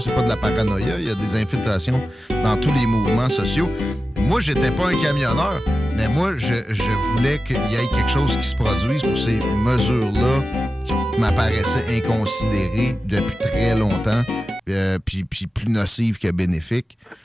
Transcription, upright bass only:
X:1
M:3/4
L:1/8
Q:"Swing" 1/4=160
K:Em
V:1 name="Upright bass" clef=bass
B,,,6 | E,,6 | [K:G] G,,,6 | G,,,2 C,,2 B,,,2 |
A,,,2 B,,,2 C,,2 | D,,6 | G,,,6 | C,,6 |
C,,6 | D,,2 C,,2 D,,2 | [K:Ador] E,,6 | A,,,6 |
^A,,,6 |]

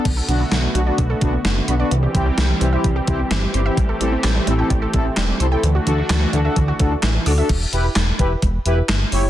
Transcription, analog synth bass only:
X:1
M:4/4
L:1/8
Q:1/4=129
K:Bphr
V:1 name="Analog synth bass" clef=bass
B,,, B,,, B,,, B,,, B,,, B,,, F,,, B,,, | C,, C,, C,, C,, C,, C,, G,,, G,,, | A,,, A,,, A,,, A,,, A,,, A,,, E,,, C,, | D,, D,, D,, D,, D,, D,, A,,, D,, |
[K:Edor] E,,, E,,, E,,, E,,, E,,, E,,, G,,, F,,, |]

